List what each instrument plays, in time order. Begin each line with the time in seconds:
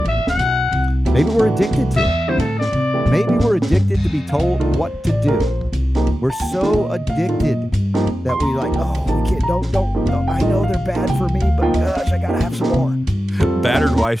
0.04 upright bass A1, trumpet E5, ride
0.16 upright bass F#1
0.27 upright bass D1, trumpet F#5, snare
0.37 upright bass B1, hi-hat pedal, ride
0.72 upright bass C2, ride
1.05 upright bass D2, grand piano F#3 B3 E4 G4, hi-hat pedal, ride
1.18 snare
1.27 snare, ride
1.38 upright bass A1, grand piano E3 A3 D4 F#4, ride
1.60 muted upright bass stroke, snare
1.71 upright bass C2, hi-hat pedal, ride
1.94 trumpet E5, kick, crash
2.05 upright bass E2
2.28 grand piano D3 G3 C4 E4, trumpet C5
2.38 upright bass A2, trumpet A4, hi-hat pedal, ride
2.59 trumpet D5, snare
2.72 upright bass C3, ride
2.94 grand piano E3 A3 D4 G4
3.06 upright bass A#2, hi-hat pedal, mid tom
3.27 grand piano E3 A3 D4 G4, mid tom
3.39 upright bass A2, snare
3.62 snare
3.72 upright bass G2, snare, hi-hat pedal
3.94 kick, crash
4.05 upright bass F2
4.29 grand piano F5
4.38 upright bass C2, grand piano D#5, hi-hat pedal, ride
4.60 grand piano D#3 A3 D4 F4, ride
4.71 upright bass F1, ride
4.76 grand piano C5
4.93 muted upright bass stroke
5.05 upright bass A1, hi-hat pedal, ride
5.09 grand piano D5
5.27 grand piano A3 D4 G4 A#4, ride
5.39 upright bass A#1, grand piano C5, snare, ride
5.61 kick
5.72 upright bass C2, hi-hat pedal, ride
5.95 grand piano F3 A#3 D#4 G4, snare, ride
6.07 upright bass D2, ride
6.28 grand piano A5, muted upright bass stroke
6.40 upright bass D#2, grand piano G5, hi-hat pedal, ride
6.51 snare
6.61 grand piano D#3 A3 D4 F4, muted upright bass stroke, snare, ride
6.73 upright bass A#2, grand piano D#5, ride
7.07 upright bass A2, grand piano F5, hi-hat pedal, ride
7.28 grand piano D#3 A3 D4 F4, ride
7.40 upright bass A#2, grand piano D#5, ride
7.72 upright bass G2, hi-hat pedal, ride
7.94 grand piano F3 A#3 D#4 G4, snare, ride
8.06 upright bass F2, ride
8.29 grand piano C6
8.40 upright bass D#2, grand piano A#5, hi-hat pedal, ride
8.61 grand piano F3 A#3 D#4 G4, ride
8.72 upright bass C2, grand piano G5, ride
8.95 ride
9.06 upright bass A1, grand piano F3 A#3 D#4 G4 A5, hi-hat pedal
9.28 kick, ride
9.39 upright bass A#1, ride
9.43 grand piano A#5
9.62 snare
9.73 upright bass G1, grand piano G5, hi-hat pedal, ride
9.95 grand piano F3 A#3 D#4 G4
10.06 upright bass F1, grand piano F5, ride
10.28 grand piano G5
10.39 upright bass A1, grand piano D#3 A3 D4 F4 D#5, hi-hat pedal, ride
10.63 grand piano F5
10.74 upright bass A#1, ride
10.94 grand piano F3 A#3 D#4 G4, ride
11.07 upright bass C2, grand piano G5, hi-hat pedal, ride
11.28 ride
11.40 upright bass D2, grand piano F5, ride
11.61 grand piano F3 A#3 D#4 F4 G5
11.74 upright bass D#2, grand piano D#5, hi-hat pedal, ride
11.86 snare
11.95 grand piano F5, muted upright bass stroke, snare, ride
12.07 upright bass F2, ride
12.28 grand piano F3 A#3 D#4 G4
12.40 upright bass A#2, hi-hat pedal, ride
12.52 snare
12.61 grand piano F3 A#3 D#4 G4, snare
12.73 upright bass C3, ride
13.07 upright bass G2, hi-hat pedal, ride
13.28 ride
13.40 upright bass F2, grand piano G3 C4 F4 A4, ride
13.64 grand piano D#5
13.74 upright bass D#2, grand piano G5, snare, hi-hat pedal
13.85 snare
13.96 grand piano A#5, snare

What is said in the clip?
with this? Maybe we're addicted to it. Maybe we're addicted to be told what to do. We're so addicted that we like, oh, we can't, don't, don't, don't I know they're bad for me, but gosh, I got to have some more. Battered wife